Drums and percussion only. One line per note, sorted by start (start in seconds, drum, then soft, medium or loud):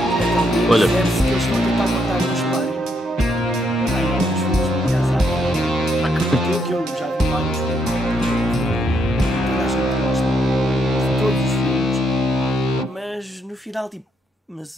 0.20 snare medium
0.37 snare medium
0.53 tambourine medium
0.71 snare medium
0.87 snare loud
0.87 tambourine soft
1.04 snare loud
1.20 kick medium
1.20 crash loud
1.20 tambourine medium
1.38 tambourine soft
1.54 closed hi-hat medium
1.54 tambourine soft
1.86 closed hi-hat medium
1.86 tambourine medium
2.20 snare loud
2.20 closed hi-hat medium
2.53 closed hi-hat medium
2.53 tambourine medium
2.86 closed hi-hat medium
3.20 kick loud
3.20 closed hi-hat medium
3.20 tambourine medium
3.37 tambourine soft
3.54 closed hi-hat medium
3.54 tambourine soft
3.87 closed hi-hat medium
3.87 tambourine medium
4.05 tambourine soft
4.20 snare loud
4.20 closed hi-hat loud
4.53 kick medium
4.53 closed hi-hat medium
4.53 tambourine medium
4.88 closed hi-hat medium
5.20 kick loud
5.20 closed hi-hat medium
5.20 tambourine medium
5.38 tambourine soft
5.54 closed hi-hat medium
5.54 tambourine soft
5.87 closed hi-hat medium
5.87 tambourine medium
6.05 tambourine soft
6.20 snare loud
6.20 closed hi-hat loud
6.52 closed hi-hat medium
6.52 tambourine medium
6.87 closed hi-hat medium
7.20 kick loud
7.20 closed hi-hat medium
7.20 tambourine medium
7.37 tambourine soft
7.54 closed hi-hat medium
7.70 tambourine soft
7.86 closed hi-hat medium
7.86 tambourine medium
8.20 snare medium
8.20 tambourine soft
8.37 tambourine soft
8.53 high tom medium
8.53 tambourine medium
8.70 mid tom medium
8.87 mid tom medium
9.04 floor tom medium
9.20 kick medium
9.20 snare medium
9.20 tambourine medium
9.20 crash medium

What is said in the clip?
No Metal Gear percebe-se que eles estão a tentar contar uma história em alguns filmes de Miyazaki, um, que, eu, que eu já vi vários, com, até com a família, e toda a gente gosta de todos os filmes, mas no final, tipo, mas.